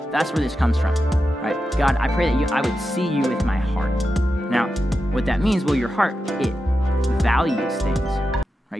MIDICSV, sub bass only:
0, 0, Header, 1, 2, 480
1, 0, Start_track
1, 0, Tempo, 759494
1, 710, Time_signature, 4, 2, 24, 8
1, 5327, End_track
2, 0, Start_track
2, 0, Title_t, "Sub bass"
2, 0, Program_c, 0, 38
2, 369, Note_on_c, 0, 38, 87
2, 690, Note_off_c, 0, 38, 0
2, 709, Note_on_c, 0, 38, 100
2, 832, Note_off_c, 0, 38, 0
2, 1089, Note_on_c, 0, 33, 84
2, 1410, Note_off_c, 0, 33, 0
2, 1428, Note_on_c, 0, 33, 93
2, 1552, Note_off_c, 0, 33, 0
2, 2149, Note_on_c, 0, 33, 93
2, 2610, Note_off_c, 0, 33, 0
2, 2629, Note_on_c, 0, 36, 100
2, 2752, Note_off_c, 0, 36, 0
2, 3009, Note_on_c, 0, 31, 83
2, 3330, Note_off_c, 0, 31, 0
2, 3350, Note_on_c, 0, 31, 96
2, 3472, Note_off_c, 0, 31, 0
2, 4208, Note_on_c, 0, 36, 91
2, 4530, Note_off_c, 0, 36, 0
2, 4549, Note_on_c, 0, 36, 101
2, 4672, Note_off_c, 0, 36, 0
2, 4928, Note_on_c, 0, 31, 84
2, 5250, Note_off_c, 0, 31, 0
2, 5269, Note_on_c, 0, 31, 90
2, 5327, Note_off_c, 0, 31, 0
2, 5327, End_track
0, 0, End_of_file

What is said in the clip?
That's where this comes from? God, I pray that you, I would see you with my heart. Now, what that means, well, your heart, it values things, right?